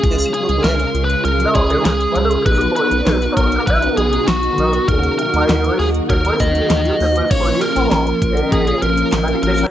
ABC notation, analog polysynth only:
X:1
M:4/4
L:1/8
Q:1/4=99
K:Bbphr
V:1 name="Analog polysynth"
[A,DF]8 | [=B,^D^F]8 | [B,EG]8 | [F,B,DF]8 |]